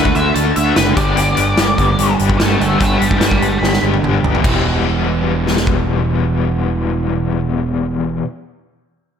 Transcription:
Already playing: D2 D3 A3 D4 F#4 B4
0.05 kick
0.15 D2 E5, closed hi-hat
0.34 D2 A5, closed hi-hat
0.56 D2 A3 D4 F#4 E5, closed hi-hat
0.74 F#1 D3 A3 D4 F#4 B4, snare, closed hi-hat
0.95 G1 G2 D3 G3 B3 D4 G4 D5, kick, snare, closed hi-hat
1.14 G1 G2 D3 G3 B3 D4 G4, closed hi-hat
1.36 G1 G3 B3 D4 G4, closed hi-hat
1.56 G1 G3 B3 D4 G4, snare, closed hi-hat
1.78 G1, kick, closed hi-hat
1.99 G1, closed hi-hat
2.17 G1 G3 B3 D4 G4, closed hi-hat
2.30 kick
2.37 G2 D3 G3 B3 D4 G4 E5 A5, snare, closed hi-hat
2.41 G1
2.57 G1 G2 D3 G3 B3 D4 G4 E5
2.61 A5, closed hi-hat
2.76 G2 D3 G3 B3 D4 G4 E5 A5
2.81 G1, kick, closed hi-hat
2.98 G1 G3 B3 D4 G4 G5 B5, closed hi-hat
3.11 kick
3.18 G1 G3 B3 D4 G4 G5 B5, snare, closed hi-hat
3.31 kick
3.38 G1 G5 B5, closed hi-hat
3.59 G1 B5
3.64 snare
3.73 snare
3.79 G3 B3 D4 G4
3.83 G1
3.94 high tom
4.00 G1 G2 D3 G3 B3 D4 G4
4.04 mid tom
4.20 G1 B3 D4 G4
4.24 G3, floor tom
4.35 floor tom
4.40 E2 B2 E3 G3 B3 G4
4.44 E1 E3, kick, crash
5.47 snare
5.57 snare
5.67 kick

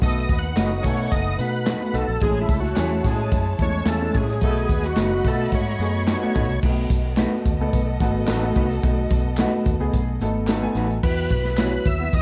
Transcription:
0.01 B1 A3 B3 D#4 F#4 A4 B4 D#5 F#5, kick, closed hi-hat, tambourine
0.20 D#5
0.29 D#2 B3 B4, kick, closed hi-hat, tambourine
0.39 F#5
0.44 closed hi-hat
0.56 F#1 F#3 A3 B3 D#4 F#4 B4 D#5, snare, clap, closed hi-hat, tambourine
0.83 B2 A3 B3 D#4 A4 C#5 G#5, kick, closed hi-hat, tambourine
1.11 F#1 D#5, kick, closed hi-hat, tambourine
1.38 B2 A3 B3 D#4 F#4 B4, closed hi-hat
1.66 A3 D#4 F#4 B4, snare, clap, closed hi-hat, tambourine
1.81 A3 B3 D#4 F#4
1.93 B1 A3 D#4 F#4 A4 B4, closed hi-hat, tambourine
2.08 A#1
2.21 A1 G#3 A3 C#4 E4 G#4 C#5 A5, kick, closed hi-hat
2.42 E4
2.49 C#2 A3 A4, kick, closed hi-hat, tambourine
2.60 F#4, snare
2.76 E2 E3 A3 C#4 E4 G#4 C#5, snare, clap, closed hi-hat, tambourine
3.04 A2 G#3 A3 C#4 E4 F#4 G#4, kick, closed hi-hat, tambourine
3.12 G#3
3.32 F#2, kick, closed hi-hat, tambourine
3.58 E2 G#3 A3 C#4 E4 C#5, kick, closed hi-hat
3.85 E2 C#4 E4 G#4 A4 C#5, snare, clap, closed hi-hat, tambourine
4.01 G#3 A3 C#4 E4
4.14 A2 C#4 E4 G#4 C#5, kick, closed hi-hat, tambourine
4.28 snare, closed hi-hat
4.41 B1 A3 B3 D#4 F#4 A4 D#5 B5, kick, closed hi-hat, tambourine
4.69 D#2 B3 B4, kick, closed hi-hat, tambourine
4.83 F#4, snare, closed hi-hat
4.96 F#1 F#3 A3 B3 D#4 F#4 B4, snare, clap, closed hi-hat, tambourine
5.24 B2 A3 B3 D#4 F4 A4, kick, closed hi-hat, tambourine
5.34 F#4
5.52 G#2 C#5, kick, closed hi-hat, tambourine
5.79 F#2 A3 B3 D#4 G#4, closed hi-hat, tambourine
6.07 A3 D#4 F#4 B4, snare, clap, closed hi-hat, tambourine
6.23 A3 B3 D#4 F#4
6.35 A2 A3 D#4 F#4 B4, kick, closed hi-hat, tambourine
6.48 C2, closed hi-hat
6.62 B1 A3 B3 D#4 F#4 A4 D#5, kick, crash, tambourine
6.90 B1, kick, closed hi-hat, tambourine
7.17 A3 B3 D#4 F#4 B4, snare, clap, closed hi-hat, tambourine
7.46 D#2, kick, closed hi-hat, tambourine
7.59 C#2 A3 B3 D#4 A4
7.73 B1, kick, closed hi-hat, tambourine
8.00 G#1 F#3 A3 B3 D#4 F#4 A4, kick, closed hi-hat, tambourine
8.28 A1 F#3 A3 D#4 F#4 A4 B4, snare, clap, closed hi-hat, tambourine
8.42 A3 B3 D#4 F#4
8.55 C2 A3 D#4 F#4 B4, kick, closed hi-hat, tambourine
8.70 closed hi-hat
8.82 B1 A3 B3 D#4 F#4, kick, closed hi-hat, tambourine
9.10 B1, kick, closed hi-hat, tambourine
9.37 A3 B3 D#4 F#4 B4, snare, clap, closed hi-hat, tambourine
9.65 D#2, kick, closed hi-hat, tambourine
9.80 C#2 A3 B3 D#4 G#4
9.93 B1, kick, closed hi-hat, tambourine
10.20 G#1 F#3 A3 B3 D#4 A4, closed hi-hat, tambourine
10.47 F#3 A3 D#4 F#4 A4 B4, snare, clap, closed hi-hat, tambourine
10.62 A3 B3 D#4 G#5
10.75 A1 A3 D#4 F#4 B4, closed hi-hat, tambourine
10.91 closed hi-hat
11.03 E2 F#3 B3 E4 F#4 B4, kick, crash
11.30 B1, kick, ride, tambourine
11.45 snare, ride
11.57 F#3 B3 E4 F#4 B4 C#5, snare, clap, ride, tambourine
11.85 D#2 E5, kick, ride, tambourine
11.99 F#3 B3 E4 F#4 B4
12.13 E2 D#5, kick, ride, tambourine

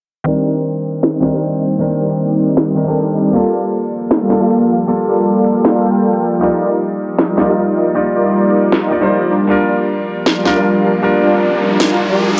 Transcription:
0.24 D#3 G3 A#3 C4 D4 D#4 G4 A#4 C5 D5
0.45 G3 C4 D#4 A#4 D5
1.03 snare
1.13 G3 C4 D#4 A#4 D#5
1.20 D#3 C4 D4 A#4, snare
1.32 G3 C4 D#4 A#4 D#5
1.61 G3 C4 D#4 A#4 D#5
1.79 D#3 C4 D4 A#4
1.99 G3 C4 D#4 A#4 D5
2.57 snare
2.67 G3 C4 D#4 A#4 D#5
2.75 D#3 C4 D4 A#4
2.84 D#3 G3 C4 D4 D#4 A#4 D5
2.88 A4
3.15 G3 C4 D#4 A#4 D5
3.32 F3 G3 A#3 F4 A4 D5
3.36 A4
3.53 G3 A#3 F4 A4 D5
4.11 snare
4.21 G3 A#3 F4 A4 F5
4.28 G3 A#3 F4, snare
4.32 A4
4.40 G3 A#3 F4 A4 F5
4.68 G3 A#3 F4 A4 F5
4.87 G3 A#3 F4 A4
5.07 G3 A#3 F4 A4 D5
5.65 snare
5.75 G3 A#3 F4 A4 F5
5.84 G3 A#3 F4 A4 G5
6.40 G3 D#4 F4 G4 A#4 D5
6.44 D5
6.61 G3 D#4 F4 A#4 D5
7.19 snare
7.29 G3 D#4 F4 A#4 D#5
7.36 G3 D#4 F4 D5, snare
7.48 G3 D#4 F4 A#4 D#5
7.76 G3 D#4 F4 A#4 D#5
7.94 G3 D#4 F4 D5
8.15 G3 D#4 F4 A#4 D5
8.72 snare
8.82 G3 D#4 F4 A#4 D#5
8.91 G3 D#4 F4 D5
9.01 G3 D#4 F4 A#4 C5 D5
9.30 F3 G3 D4 F4 A#4 D5
9.47 G3 D4 F4 A#4 D5, riser
9.69 G3 D4 F4 A#4 D5
10.26 snare
10.36 G3 D4 F4 A#4 F5
10.43 G3 D4 F4 A#4, snare
10.55 G3 D4 F4 A#4 F5
10.84 G3 D4 F4 A#4 F5
11.02 G3 D4 F4 A#4
11.22 G3 D4 F4 A#4 D5
11.80 snare
11.90 G3 D4 F4 A#4 F5
12.09 G3 D4 F4 A#4 D5

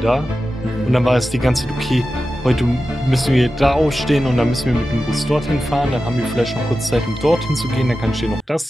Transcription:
Already playing: A1 A2 A3 C4 E4 A4 D5
0.28 A1 A2 A3 E4 A4 C5, taiko
0.65 A3 E4 A4 C5
1.03 A2 E3 A3 C4 E4 A4 C5
1.40 D1 D2 D3 A3 D4 F4 A4 A5, taiko
1.77 D3 A3 D4 F4 A4
2.13 D2 F3 A3 D4 F4 A4
2.51 D2 D3 A3 D4 F4 A4 F5, taiko
2.88 D3 A3 D4 F4 A4
3.25 D2 F3 A3 D4 F4 A4
3.61 D2 D3 A3 D4 F4 A4 E5, taiko
3.99 D3 A3 D4 F4 A4
4.36 D2 F3 A3 D4 F4 A4
4.73 D2 D3 A3 D4 F4 A4 D5, taiko
5.10 D3 A3 D4 F4 A4
5.47 D2 F3 A3 D4 F4 A4 F5
5.84 A1 A2 A3 C4 E4 A4 E5, taiko
6.21 A3 C4 E4 A4
6.58 A2 E3 A3 C4 E4 A4
6.95 A1 A2 A3 C4 E4 A4 C6, taiko
7.32 A3 C4 E4 A4
7.69 A2 E3 A3 C4 E4 A4
8.06 A1 A2 A3 C4 E4 A4 A5, taiko

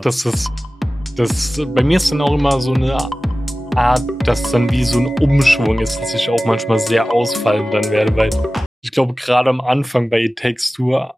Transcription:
0.33 C#4, kick
0.46 E5, high woodblock
0.51 F#4
0.58 open hi-hat
0.82 kick
0.90 B4
1.06 open hi-hat
1.30 kick
1.54 open hi-hat
1.78 kick, high woodblock
2.03 open hi-hat
2.27 kick
2.51 open hi-hat
2.75 kick
2.99 open hi-hat
3.12 high woodblock
3.24 kick
3.48 open hi-hat
3.72 kick, low bongo
3.96 open hi-hat
4.09 low bongo
4.20 C#5, kick
4.27 C#5
4.33 C#5
4.44 G#3 E4 C#5, open hi-hat, high woodblock
4.57 C#5
4.69 kick
4.93 C#5, open hi-hat
5.05 C#5
5.17 kick
5.30 C#5
5.41 C#5, open hi-hat
5.66 C#5, kick
5.78 C#5, high woodblock
5.90 open hi-hat
6.02 C#5
6.14 C#5
6.38 C#5, open hi-hat
6.51 C#5, low bongo
6.75 C#5
6.86 G#3 E4 C#5, open hi-hat
7.11 C#5, high woodblock
7.23 C#5
7.35 G#3 E4 C#5, open hi-hat
7.48 G#3 E4 C#5 G#5
7.59 C#5, low bongo
7.72 C#5
7.83 G#4, open hi-hat
7.96 B4, low bongo
8.07 C#5, kick
8.20 high woodblock
8.30 C#2 B4 C#5, open hi-hat
8.44 C#5, low bongo
8.56 E2, kick, clap

